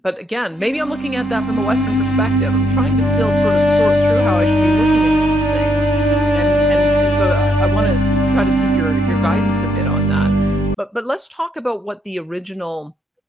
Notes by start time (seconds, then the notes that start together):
0.49 G1 G2 G3 D4 D5
0.53 C4
1.38 D4
2.98 D4
4.20 D#4
4.78 D5
5.41 D4
7.86 C4
9.08 A#3